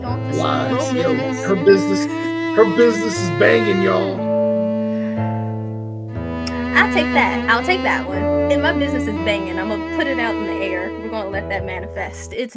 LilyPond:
<<
  \new Staff \with { instrumentName = "Harp" } { \time 3/4 \key a \minor \tempo 4 = 59 a,4 <a' c'' a''>2 | a,4 <a' d'' a''>4 <a, c'' f'' a''>4 | e,4 <b' e'' gis''>4 <f, a' d'' a''>4 | e,4 <a' b' a''>4 <e, b' e'' gis''>4 | }
  \new Staff \with { instrumentName = "Cello" } { \time 3/4 \key a \minor c'4. d'8 e'4 | f'4 a4. r8 | b4. c'8 d'4 | e'2 r4 | }
>>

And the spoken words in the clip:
know, just lies. a little business. Yo, her business, her business is banging, y'all. I'll take that. I'll take that one. And my business is banging. I'm gonna put it out in the air. We're gonna let that manifest. It's